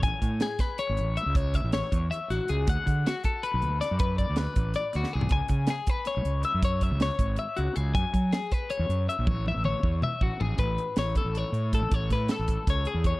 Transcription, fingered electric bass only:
0.03 A1
0.22 A2
0.89 G#1
0.99 A1
1.26 C#2
1.64 A1
1.92 E2
2.30 A1
2.50 C#2
2.68 D2
2.86 D3
3.54 B1
3.62 D2
3.91 F#2
4.29 D2
4.56 A1
4.95 D2
5.15 C2
5.31 C#2
5.49 C#3
6.17 B1
6.25 C#2
6.54 F#2
6.91 C#2
7.19 G#1
7.58 C#2
7.77 C#2
7.94 F#2
8.14 F#3
8.79 E2
8.89 F#2
9.19 A#1
9.27 A1
9.56 A1
9.83 E2
10.21 A1
10.41 A1
10.59 A1
10.97 A1
11.24 A1
11.52 A2
11.81 A1
11.91 A1
12.10 A2
12.39 A1
12.67 C#2
12.94 E2

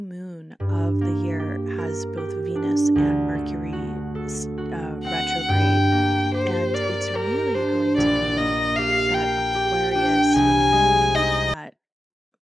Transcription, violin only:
5.04 F#5
5.50 G5
6.34 C5
6.75 D5
7.16 A#4
7.55 C5
7.97 D5
8.38 D#5
8.76 F5
9.14 G5
9.94 G5
10.33 G#5
11.15 D#5

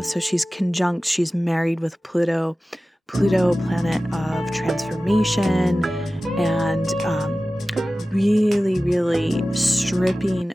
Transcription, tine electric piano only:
3.13 B2 A3 C#4
3.18 D4 D#4
3.26 E4
5.45 E3 B3 D4 G#4
6.21 A2 G#3
6.25 C#4 B4
9.29 B2 A3 D4
9.33 E4 C5
9.41 C#5

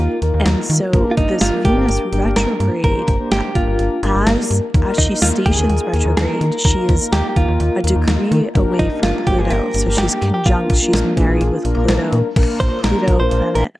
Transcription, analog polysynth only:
Already playing: A#3 D#4 F4 A#4
0.22 A#3 D#4 F4 A#4
0.93 A#3 D4 G4 A#4
1.29 A#3 D4 G4 A#4
1.65 A#3 D4 G4 A#4
2.12 A#3 D4 G4 A#4
2.84 A#3 D4 G4 C5
3.20 A#3 D4 G4 C5
3.55 A#3 D4 G4 A#4
4.03 A#3 D4 G4 A#4
4.74 A#3 D#4 F4 A#4
5.10 A#3 D#4 F4 A#4
5.46 A#3 D#4 F4 A#4
5.93 A#3 D#4 F4 A#4
6.65 A#3 D#4 F4 A#4
7.01 A#3 D#4 F4 A#4
7.36 A#3 D#4 F4 A#4
7.84 A#3 D#4 F4 A#4
8.55 A#3 D4 G4 A#4
8.91 A#3 D4 G4 A#4
9.27 A#3 D4 G4 C5
9.74 A#3 D4 G4 A#4
10.46 A#3 D4 F4 A#4
10.82 A#3 D4 F4 A#4
11.17 A#3 D4 F4 G#4
11.65 A#3 D4 F4 A#4
12.36 A#3 D4 F4 A#4
12.84 A#3 D4 F4 A#4
13.20 A#3 D4 F4 A#4
13.55 A#3 D4 F4 C5

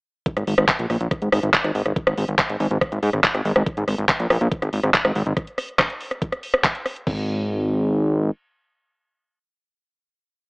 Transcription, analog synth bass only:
0.37 G#1
0.47 G#1
0.58 G#1
0.79 A#1
0.90 A#1
1.01 A#1
1.22 G#1
1.32 G#1
1.43 G#1
1.64 G#1
1.75 G#1
1.86 G#1
2.07 G#1
2.18 G#1
2.28 G#1
2.49 G#1
2.60 G#1
2.71 G#1
2.92 G#1
3.03 G#2
3.13 G#1
3.35 G#1
3.45 G#1
3.56 G#1
3.77 G#1
3.88 G#1
3.98 G#1
4.20 A#1
4.30 A#1
4.41 A#1
4.62 G#1
4.73 G#1
4.83 G#1
5.05 G#1
5.15 G#1
5.26 G#1
7.07 G#1

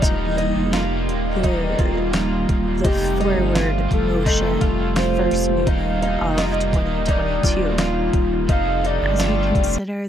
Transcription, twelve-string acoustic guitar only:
0.02 D#4
0.37 D#4
0.73 F4
1.43 D#4
1.78 F4
2.14 F4
2.84 D#4
3.20 D#4
3.55 F4
4.26 D#4
4.61 F4
4.96 F4
5.67 D#4
6.02 D#4
6.37 F4
7.08 D#4
7.43 F4
7.78 F4
8.49 D#4
8.84 D#4
9.19 F4

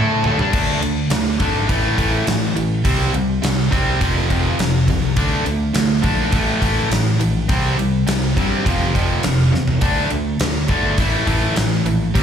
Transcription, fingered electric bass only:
Already playing: A2
0.23 D2
0.37 G2
0.54 D2
0.81 D2
1.10 D2
1.40 G#1
1.69 A1
1.98 A1
2.27 A1
2.56 A1
2.85 C2
3.14 C2
3.43 C2
3.72 C2
4.01 F1
4.60 F1
4.88 C2
5.17 D2
5.47 D2
5.75 D2
6.04 A#1
6.33 A1
6.62 A1
6.91 A1
7.20 A#1
7.50 C2
7.79 C2
8.07 C2
8.37 G2
8.66 F1
9.24 F1
9.54 E2
9.82 D2
10.12 D2
10.40 D2
10.69 G1
10.98 A1
11.27 A1
11.57 A1
11.86 A#1
12.16 C2

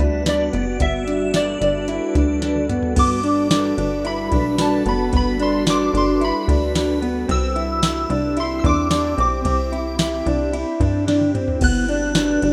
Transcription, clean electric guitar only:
0.00 D4
0.26 D4
0.53 B3
0.80 B3
1.07 D4
1.35 D4
1.61 D4
1.89 E4
2.16 D4
2.42 D4
2.69 B3
2.96 B3
3.24 D4
3.51 D4
3.78 D4
4.05 E4
4.32 D4
4.59 D4
4.86 B3
5.13 B3
5.40 D4
5.67 D4
5.94 D4
6.21 E4
6.48 D4
6.75 D4
7.02 B3
7.28 C4
7.56 E4
7.83 E4
8.10 D4
8.37 E4
8.64 D4
8.91 D4
9.17 C4
9.44 C4
9.72 E4
9.99 E4
10.26 D4
10.53 E4
10.80 D4
11.07 D4
11.35 C4
11.62 B3
11.89 D4
12.15 D4
12.43 D4

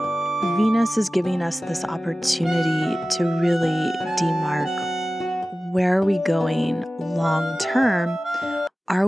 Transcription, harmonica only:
Already playing: D6
2.46 F#5
2.86 E5
3.24 E5
3.45 F#5
4.06 A5
4.65 F#5
7.23 F5
7.64 E5
8.05 E5
8.25 F5

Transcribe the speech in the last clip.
Venus is giving us this opportunity to really demark where are we going long term? Are